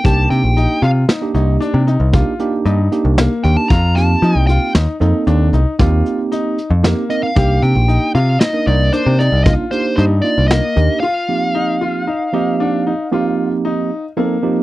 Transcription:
<<
  \new Staff \with { instrumentName = "Lead electric guitar" } { \time 7/4 \key f \mixolydian \tempo 4 = 115 a''8 g''4 f''8 r1 r8 g''16 a''16 | bes''8 a''4 g''8 r1 r8 ees''16 f''16~ | f''8 g''4 f''8 ees''8 d''8 c''8 d''8 ees''8 c''8 c''8 d''8 ees''4 | f''1. r4 | }
  \new Staff \with { instrumentName = "Grand piano" } { \time 7/4 \key f \mixolydian g'4 ees'8 f'8 ees'8 ees'8 d'8 ees'8 f'4 ees'4 bes4 | f'4 ees'8 f'8 ees'8 ees'8 d'8 ees'8 f'4 ees'4 bes4 | g'4 ees'8 f'8 ees'8 ees'8 d'8 ees'8 f'4 ees'4 bes4 | f'4 ees'8 f'8 ees'8 ees'8 d'8 ees'8 f'4 ees'4 bes4 | }
  \new Staff \with { instrumentName = "Tine electric piano" } { \time 7/4 \key f \mixolydian <bes d' ees' g'>4. r8. <bes d' ees' g'>4~ <bes d' ees' g'>16 r8 <bes d' ees' g'>16 r16 <bes d' ees' g'>8. r16 <bes d' ees' g'>8. r16 <bes d' ees' g'>8 | r8 <bes c' ees' g'>4. r8 <bes c' ees' a'>4 r8 <bes c' ees' g'>4. r8 <bes c' ees' g'>16 r16 <bes c' ees' bes'>16 r16 | <bes d' ees' g'>4. r8. <bes d' ees' bes'>4~ <bes d' ees' bes'>16 r8 <bes d' ees' f'>16 r16 <bes d' ees' g'>8. r16 <bes d' ees' f'>8. r16 <bes d' ees' g'>8 | r8 <f bes c' ees' g'>4. r8 <f bes c' ees' g'>4 r8 <f bes c' ees' g'>4. r8 <f bes c' ees' a'>16 r16 <f bes c' ees' g'>16 r16 | }
  \new Staff \with { instrumentName = "Picked electric bass" } { \clef bass \time 7/4 \key f \mixolydian c,8 c16 bes,,8 r16 c8 r8 c,8 r16 c8 c,8 r8. g,8 r16 c,8 r16 ees,16 r16 | f,4 f16 c,8 r16 ees,16 r16 f,16 r16 ees,8 c,16 r16 ees,8 r4 r16 f,8 r8. | c,8 c16 bes,,8 r16 c8 r8 c,8 r16 c8 c,8 r8. g,8 r16 c,8 r16 ees,16 r16 | r1. r4 | }
  \new DrumStaff \with { instrumentName = "Drums" } \drummode { \time 7/4 <hh bd>8 hh8 hh8 hh8 <hh sn>8 hh8 hh8 hh8 <hh bd>8 hh8 hh8 hh8 <hh sn>8 hh8 | <hh bd>8 <hh sn>8 hh8 hh8 <hh sn>8 hh8 hh8 hh8 <hh bd>8 hh8 hh8 hh8 <hh sn>8 hh8 | <hh bd>8 hh8 hh8 hh8 <hh sn>8 hh8 hh8 hh8 <hh bd>8 hh8 hh8 hh8 <hh sn>8 hh8 | r4 r4 r4 r4 r4 r4 r4 | }
>>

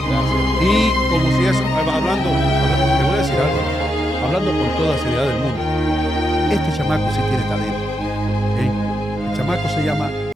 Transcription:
<<
  \new Staff \with { instrumentName = "Violin section" } { \time 3/4 \key aes \major \tempo 4 = 52 c'''4. bes''8 g''4 | f''4 ees''4 g''4 | g''4 aes''4 f''4 | }
  \new Staff \with { instrumentName = "Violin section" } { \time 3/4 \key aes \major aes'8 c''8 ees''4 fes''8 des''8 | c''8 aes'4. bes'4 | c''2~ c''8 r8 | }
  \new Staff \with { instrumentName = "Viola section" } { \time 3/4 \key aes \major <c' ees'>16 <aes c'>16 <c' ees'>16 <aes c'>16 <c' ees'>16 <aes c'>16 <c' ees'>16 <aes c'>16 <fes fes'>16 <aes des'>16 <fes fes'>16 <aes des'>16 | <ees' aes'>16 <c' c''>16 <ees' aes'>16 <c' c''>16 <ees' aes'>16 <c' c''>16 <ees' aes'>16 <c' c''>16 <ees' f'>16 <des' ees'>16 <ees' f'>16 <des' ees'>16 | <aes ees'>16 <c' aes'>16 <aes ees'>16 <c' aes'>16 <aes ees'>16 <c' aes'>16 <aes ees'>16 <c' aes'>16 <aes ees'>16 <c' aes'>16 <aes ees'>16 <c' aes'>16 | }
  \new Staff \with { instrumentName = "Cello section" } { \clef bass \time 3/4 \key aes \major c4 c4 des4 | ees4 ees4 ees4 | aes,4 aes,4 aes,4 | }
  \new Staff \with { instrumentName = "Double bass section" } { \clef bass \time 3/4 \key aes \major c,4 c,4 des,4 | ees,4 ees,4 ees,4 | aes,,4 aes,,4 aes,,4 | }
>>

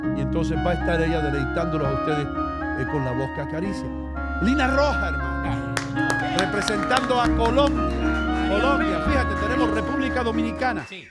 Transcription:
<<
  \new Staff \with { instrumentName = "Oboe" } { \time 7/8 \key ees \dorian \tempo 4 = 116 r4 ges''8 aes''8 ges''8 f''8 ees''8 | ees''8 ges''8 ees''8 aes''8 bes''4 r8 | r4 f''2 c''8 | r4 aes''8 ges''8 f''8 ees''8 des''8 |
r4 ees''8 f''8 ges''8 f''8 ees''8 | des''2~ des''8 r4 | }
  \new Staff \with { instrumentName = "Harp" } { \time 7/8 \key ees \dorian ees'4 f'8 ees'8 ees'8 f'4 | des'4 ees'8 des'8 des'8 ees'4 | c'4 des'8 c'8 c'8 des'4 | des'4 ees'8 des'8 des'8 ees'4 |
ees'4 f'8 ees'8 ees'8 f'4 | des'4 ees'8 des'8 des'8 ees'4 | }
  \new Staff \with { instrumentName = "Ambient pad" } { \clef bass \time 7/8 \key ees \dorian << { r2. r8 | r2. r8 | f'2.~ f'8 | bes2.~ bes8~ |
bes2.~ bes8 | ges'2.~ ges'8 | } \\ { r2. r8 | r2. r8 | <des c''>2.~ <des c''>8 | <des aes>2.~ <des aes>8 |
<c ges>2.~ <c ges>8 | <ees des'>2.~ <ees des'>8 | } >> }
  \new Staff \with { instrumentName = "Upright bass" } { \clef bass \time 7/8 \key ees \dorian c,2.~ c,8 | ees,2.~ ees,8 | des,2.~ des,8 | bes,,2.~ bes,,8 |
c,2.~ c,8 | ees,2.~ ees,8 | }
>>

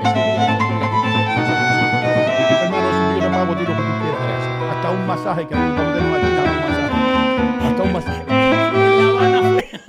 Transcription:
<<
  \new Staff \with { instrumentName = "Violin" } { \time 3/4 \key e \minor \tempo 4 = 131 a'2.~ | a'2 g'4 | fis'4 fis'4 fis'4 | g'4 g'4 fis'8 r8 |
g''8 g''8 g''8 g''8 g''8 g''8 | a''8 a''8 a''8 a''8 g''8 g''8 | e''8 e''8 e''8 e''8 e''8 e''8 | }
  \new Staff \with { instrumentName = "Violin" } { \time 3/4 \key e \minor fis''16 e''8 fis''16 a''16 c'''8 c'''16 b''16 a''8 g''16 | fis''4. dis''8 e''4 | a'4 e''16 fis''8 d''16 e''16 c''8 a'16 | c''4 b'4 r4 |
b'8 d''8 fis''4 e''8 d''8 | c''4 b'4. r8 | c''8 e''8 g''4 fis''4 | }
  \new Staff \with { instrumentName = "Viola" } { \time 3/4 \key e \minor c'16 c'16 a16 c'16 c'16 a16 c'16 c'16 a16 c'16 c'16 r16 | dis'16 dis'16 b16 dis'16 dis'16 b16 dis'16 dis'16 c'16 e'16 e'16 r16 | e'4 e'4 e'4 | e'4 e'4 dis'8 r8 |
b8 d'8 fis'4 e'8 d'8 | c'4 b4. r8 | c'8 e'8 g'4 fis'4 | }
  \new Staff \with { instrumentName = "Cello" } { \clef bass \time 3/4 \key e \minor a,16 a,16 a,16 a,16 a,16 a,16 a,16 a,16 a,16 a,16 a,16 r16 | b,16 b,16 b,16 b,16 b,16 b,16 b,16 b,16 c16 c16 c16 r16 | fis,2 a,4 | b,2 b,8 r8 |
e,8 e,8 e,8 e,8 e,8 e,8 | dis,8 dis,8 dis,8 dis,8 e,8 e,8 | a,8 a,8 a,8 a,8 a,8 a,8 | }
>>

